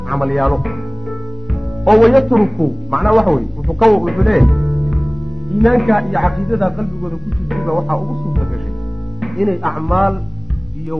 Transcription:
0.00 0.86 B1 medium
0.00 0.62 A2 medium
0.00 0.64 A3 medium
0.00 0.66 C#4 medium
0.00 4.11 G#4 medium
0.00 0.67 B4 loud
0.00 0.69 B4 medium
0.23 closed hi-hat medium
0.46 kick medium
0.62 1.33 A2 medium
0.62 1.34 A3 medium
0.62 1.35 C#4 medium
0.62 1.04 A4 medium
0.62 finger snap medium
0.62 snare loud
0.62 closed hi-hat medium
0.68 1.36 B4 medium
0.68 1.35 G#5 medium
1.06 3.17 A4 medium
1.06 closed hi-hat medium
1.35 closed hi-hat soft
1.48 2.22 A1 loud
1.48 2.81 A2 medium
1.48 2.82 A3 medium
1.48 2.83 C#4 medium
1.48 kick loud
1.48 closed hi-hat medium
1.54 2.85 C#5 medium
1.54 2.84 G#5 medium
1.94 closed hi-hat medium
2.19 closed hi-hat soft
2.36 finger snap medium
2.36 snare loud
2.36 closed hi-hat medium
2.81 closed hi-hat medium
3.03 4.03 A1 medium
3.03 kick medium
3.03 closed hi-hat soft
3.23 closed hi-hat medium
3.64 kick medium
3.64 closed hi-hat medium
3.93 closed hi-hat soft
4.05 4.49 A2 medium
4.05 4.48 A3 medium
4.05 4.51 C#4 medium
4.05 4.12 C#5 loud
4.05 finger snap medium
4.05 snare loud
4.05 closed hi-hat medium
4.09 4.52 G#4 medium
4.09 4.53 B4 medium
4.09 finger snap medium
4.33 4.49 B4 medium
4.48 5.57 D2 medium
4.48 5.88 D3 medium
4.48 5.89 A3 medium
4.48 5.89 E4 medium
4.48 5.69 A4 medium
4.48 kick medium
4.48 closed hi-hat medium
4.53 5.90 F4 medium
4.53 5.91 B4 medium
4.93 kick loud
4.93 closed hi-hat medium
5.37 closed hi-hat medium
5.61 kick medium
5.61 closed hi-hat soft
5.73 5.79 C#5 medium
5.79 6.19 B4 medium
5.79 finger snap medium
5.79 snare loud
5.79 closed hi-hat medium
6.22 7.54 C#5 loud
6.22 kick medium
6.22 closed hi-hat medium
6.48 7.72 B1 medium
6.66 closed hi-hat medium
7.09 closed hi-hat medium
7.32 kick medium
7.48 8.18 D3 medium
7.48 8.19 A3 medium
7.48 8.20 E4 medium
7.48 8.32 B4 medium
7.48 finger snap medium
7.48 snare loud
7.48 closed hi-hat medium
7.52 8.21 F4 medium
7.52 8.22 D5 medium
7.52 finger snap medium
7.93 closed hi-hat medium
8.22 closed hi-hat soft
8.33 9.07 A1 loud
8.33 9.67 A2 medium
8.33 9.68 A3 medium
8.33 9.69 C#4 medium
8.33 10.04 A4 medium
8.33 kick loud
8.33 closed hi-hat medium
8.39 9.71 B4 medium
8.39 9.70 G#5 medium
8.80 closed hi-hat medium
9.22 finger snap medium
9.22 snare loud
9.22 closed hi-hat medium
9.67 closed hi-hat medium
9.89 10.87 G#1 medium
9.89 kick medium
10.08 closed hi-hat medium
10.50 kick medium
10.50 closed hi-hat medium

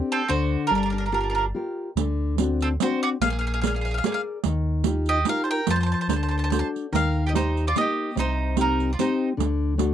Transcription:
0.00 0.21 C4 medium
0.00 0.22 D4 soft
0.00 0.22 G4 medium
0.12 0.30 C4 medium
0.12 0.29 A4 medium
0.28 0.57 D2 medium
0.28 0.70 D3 medium
0.28 0.68 F#4 medium
0.28 0.67 C5 loud
0.67 1.11 G3 medium
0.67 0.76 D4 medium
0.67 0.74 A#4 medium
0.71 1.53 G1 loud
0.71 0.82 A#4 medium
0.78 0.84 D4 soft
0.83 0.91 D4 soft
0.83 0.89 A#4 medium
0.90 0.99 D4 soft
0.90 0.97 A#4 soft
0.98 1.04 D4 soft
0.98 1.05 A#4 soft
1.06 1.11 D4 soft
1.06 1.13 A#4 soft
1.12 1.22 D4 soft
1.12 1.46 F4 soft
1.12 1.46 G4 soft
1.12 1.46 A#4 medium
1.12 1.19 A#4 medium
1.21 1.30 D4 soft
1.21 1.28 A#4 soft
1.30 1.37 D4 soft
1.30 1.34 A#4 soft
1.35 1.46 D4 soft
1.35 1.44 A#4 medium
1.54 1.89 F4 soft
1.54 1.89 G4 soft
1.54 1.89 A#4 soft
1.96 2.78 D2 loud
1.96 2.38 D3 soft
1.96 riq medium
2.38 2.73 C4 soft
2.38 2.73 D4 soft
2.38 2.73 F#4 medium
2.38 riq medium
2.61 2.69 C4 medium
2.61 2.68 A4 medium
2.61 riq soft
2.80 3.15 C4 soft
2.80 3.15 D4 soft
2.80 3.15 F#4 medium
2.80 3.02 F#4 medium
2.80 3.02 C5 medium
2.80 riq medium
3.03 3.09 F#4 medium
3.03 3.08 D5 medium
3.20 4.01 A#1 loud
3.20 3.63 A#3 medium
3.20 3.31 G#4 medium
3.20 3.29 F5 medium
3.20 riq medium
3.30 3.39 G#4 soft
3.30 3.38 F5 medium
3.39 3.46 G#4 medium
3.39 3.46 F5 medium
3.47 3.53 G#4 soft
3.47 3.53 F5 medium
3.54 3.60 G#4 medium
3.54 3.60 F5 medium
3.62 3.66 G#4 soft
3.62 3.96 G#4 soft
3.62 3.96 A#4 soft
3.62 3.97 D5 soft
3.62 3.66 F5 soft
3.62 riq medium
3.67 3.73 G#4 soft
3.67 3.75 F5 medium
3.75 3.80 G#4 soft
3.75 3.83 F5 soft
3.81 3.89 G#4 medium
3.81 3.91 F5 medium
3.86 riq soft
3.91 3.96 G#4 medium
3.91 3.97 F5 medium
3.98 4.04 G#4 soft
3.98 4.05 F5 medium
4.04 4.38 G#4 medium
4.04 4.11 G#4 soft
4.04 4.38 A#4 soft
4.04 4.39 D5 medium
4.04 4.13 F5 medium
4.04 riq medium
4.12 4.20 G#4 soft
4.12 4.21 F5 medium
4.44 5.24 D#2 loud
4.44 4.85 D#3 medium
4.44 riq medium
4.84 5.18 D#4 medium
4.84 5.19 F4 soft
4.84 5.19 G4 soft
4.84 riq medium
5.06 5.26 G4 medium
5.06 5.26 D#5 loud
5.06 riq soft
5.25 5.60 D#4 soft
5.25 5.60 F4 soft
5.25 5.60 G4 soft
5.25 5.43 A#4 medium
5.25 riq medium
5.29 5.43 F5 medium
5.44 5.49 C5 medium
5.44 5.50 A5 soft
5.51 5.68 A#4 medium
5.51 5.68 G5 medium
5.67 5.95 F2 loud
5.67 6.08 F3 medium
5.67 5.75 A5 medium
5.67 riq medium
5.71 5.77 C5 medium
5.76 5.82 A5 medium
5.81 5.85 C5 medium
5.81 5.91 A5 medium
5.86 5.92 C5 medium
5.92 5.99 C5 soft
5.92 5.98 A5 soft
6.01 6.07 C5 soft
6.01 6.07 A5 medium
6.08 6.63 D2 medium
6.08 6.50 D3 medium
6.08 6.15 C5 soft
6.08 6.12 A5 soft
6.08 riq medium
6.13 6.22 C5 soft
6.13 6.21 A5 medium
6.23 6.30 C5 soft
6.23 6.27 A5 soft
6.29 6.36 C5 soft
6.29 6.36 A5 medium
6.38 6.43 C5 soft
6.38 6.43 A5 medium
6.44 6.51 C5 medium
6.44 6.49 A5 medium
6.50 6.85 D4 soft
6.50 6.85 F#4 soft
6.50 6.85 A4 soft
6.50 6.59 C5 soft
6.50 6.58 A5 soft
6.50 riq medium
6.59 6.67 C5 soft
6.59 6.67 A5 medium
6.76 riq soft
6.92 7.74 D#2 loud
6.92 7.33 D#3 medium
6.92 7.23 A#4 medium
6.92 7.24 F5 medium
6.92 riq medium
7.27 7.31 G4 medium
7.27 7.32 D#5 medium
7.33 7.67 D#4 soft
7.33 7.65 D#4 medium
7.33 7.68 G4 medium
7.33 7.66 C5 medium
7.33 7.67 D5 soft
7.33 riq medium
7.57 riq soft
7.67 7.76 F4 medium
7.67 7.77 D5 medium
7.76 8.09 A#3 soft
7.76 8.09 D#4 soft
7.76 8.09 G4 medium
7.76 8.15 D#5 medium
7.76 riq medium
7.81 8.17 G4 medium
8.15 8.96 C2 loud
8.15 8.56 C3 medium
8.15 8.56 D#4 medium
8.15 riq medium
8.20 8.57 C5 medium
8.57 8.90 C4 soft
8.57 8.91 D#4 soft
8.57 8.90 G4 medium
8.57 riq medium
8.61 8.92 D#4 medium
8.61 8.92 A#4 medium
8.80 riq soft
8.93 8.99 F4 soft
8.93 8.99 D5 soft
8.99 9.31 C4 soft
8.99 9.31 D#4 soft
8.99 9.29 D#4 medium
8.99 9.32 G4 soft
8.99 9.28 C5 medium
8.99 riq medium
9.37 9.94 D2 loud
9.37 9.77 D3 medium
9.37 riq medium
9.78 9.94 A3 soft
9.78 9.94 D4 soft
9.78 9.94 F#4 soft
9.78 riq medium

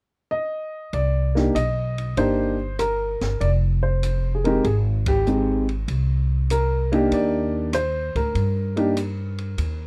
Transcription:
0.31 0.95 D#5 medium
0.93 1.51 C2 medium
0.93 1.51 D5 medium
0.93 kick soft
0.93 ride soft
1.35 1.53 A#3 medium
1.35 1.53 D4 soft
1.35 1.54 D#4 medium
1.35 1.54 G4 medium
1.35 snare soft
1.55 2.13 B1 medium
1.55 2.19 D#5 medium
1.55 hi-hat pedal soft
1.55 ride medium
1.98 ride soft
2.17 3.17 G1 medium
2.17 2.55 A#3 medium
2.17 2.55 D4 medium
2.17 2.56 D#4 medium
2.17 2.56 G4 medium
2.17 2.75 C5 medium
2.17 kick soft
2.17 ride medium
2.79 3.43 A#4 medium
2.79 cross-stick medium
2.79 hi-hat pedal soft
2.79 ride medium
3.21 3.39 G1 medium
3.21 snare soft
3.21 ride soft
3.41 4.60 F1 medium
3.41 3.50 D5 medium
3.41 kick soft
3.41 ride medium
3.83 4.31 C5 medium
4.03 hi-hat pedal medium
4.03 ride medium
4.35 4.45 G#4 medium
4.44 4.63 G#3 medium
4.44 4.63 C4 medium
4.44 4.63 D#4 medium
4.44 4.63 G4 medium
4.44 4.63 A#4 medium
4.44 ride soft
4.64 5.84 G#1 medium
4.64 4.74 G#4 medium
4.64 kick soft
4.64 ride medium
5.06 5.27 G4 medium
5.06 kick medium
5.06 ride medium
5.26 5.64 G#3 medium
5.26 5.65 C4 medium
5.26 5.65 D#4 soft
5.26 5.66 G4 medium
5.26 hi-hat pedal soft
5.69 ride soft
5.88 7.07 C2 medium
5.88 kick soft
5.88 ride medium
6.50 7.08 A#4 medium
6.50 hi-hat pedal medium
6.50 ride medium
6.92 7.69 A#3 medium
6.92 7.70 D4 medium
6.92 7.70 D#4 medium
6.92 7.70 G4 medium
6.92 ride soft
7.12 8.11 D#2 medium
7.12 7.70 D5 medium
7.12 kick soft
7.12 ride medium
7.73 8.13 C5 medium
7.73 cross-stick medium
7.73 hi-hat pedal medium
7.73 ride medium
8.15 8.33 D2 medium
8.15 9.87 A#4 medium
8.15 kick soft
8.15 ride soft
8.35 9.54 G2 medium
8.35 kick soft
8.35 ride medium
8.76 8.94 A#3 medium
8.76 8.94 D4 medium
8.76 8.95 D#4 medium
8.76 8.95 G4 medium
8.76 ride soft
8.97 hi-hat pedal soft
8.97 ride medium
9.38 ride soft
9.58 9.87 D#2 medium
9.58 kick soft
9.58 ride medium

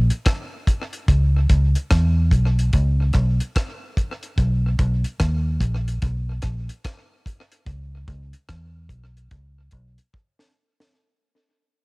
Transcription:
0.10 closed hi-hat medium
0.26 kick loud
0.26 cross-stick loud
0.26 closed hi-hat loud
0.67 kick medium
0.67 closed hi-hat medium
0.93 closed hi-hat soft
1.08 1.47 C#2 medium
1.08 kick loud
1.08 closed hi-hat medium
1.49 1.74 C#2 loud
1.49 kick loud
1.49 closed hi-hat medium
1.75 closed hi-hat medium
1.91 2.30 E2 loud
1.91 kick loud
1.91 cross-stick loud
1.91 closed hi-hat medium
2.31 2.70 B1 medium
2.31 kick medium
2.31 closed hi-hat medium
2.59 closed hi-hat soft
2.73 3.12 C#2 loud
2.73 kick medium
2.73 closed hi-hat medium
3.13 3.39 B1 medium
3.13 kick medium
3.13 cross-stick medium
3.13 closed hi-hat medium
3.40 closed hi-hat medium
3.56 kick loud
3.56 cross-stick loud
3.56 closed hi-hat loud
3.97 kick medium
3.97 closed hi-hat medium
4.23 closed hi-hat soft
4.38 4.77 B1 loud
4.38 kick loud
4.38 closed hi-hat medium
4.79 5.03 B1 loud
4.79 kick loud
4.79 closed hi-hat medium
5.04 closed hi-hat medium
5.20 5.59 D#2 medium
5.20 kick loud
5.20 cross-stick loud
5.20 closed hi-hat medium
5.61 6.00 A#1 medium
5.61 kick medium
5.61 closed hi-hat medium
5.88 closed hi-hat soft
6.02 6.41 B1 loud
6.02 kick loud
6.02 closed hi-hat medium
6.42 6.68 A#1 medium
6.42 kick medium
6.42 cross-stick medium
6.42 closed hi-hat medium
6.69 closed hi-hat medium
6.85 kick loud
6.85 cross-stick loud
6.85 closed hi-hat medium
7.26 kick medium
7.26 closed hi-hat medium
7.52 closed hi-hat soft
7.67 8.05 C#2 loud
7.67 kick loud
7.67 closed hi-hat medium
8.08 8.32 C#2 loud
8.08 kick loud
8.08 closed hi-hat medium
8.33 closed hi-hat medium
8.49 8.88 E2 medium
8.49 kick loud
8.49 cross-stick loud
8.49 closed hi-hat medium
8.89 9.28 B1 loud
8.89 kick medium
8.89 closed hi-hat medium
9.17 closed hi-hat soft
9.31 9.70 C#2 medium
9.31 kick loud
9.31 closed hi-hat medium
9.71 9.97 B1 loud
9.71 kick medium
9.71 closed hi-hat medium
9.98 closed hi-hat medium
10.14 kick loud
10.39 snare medium
10.80 snare medium

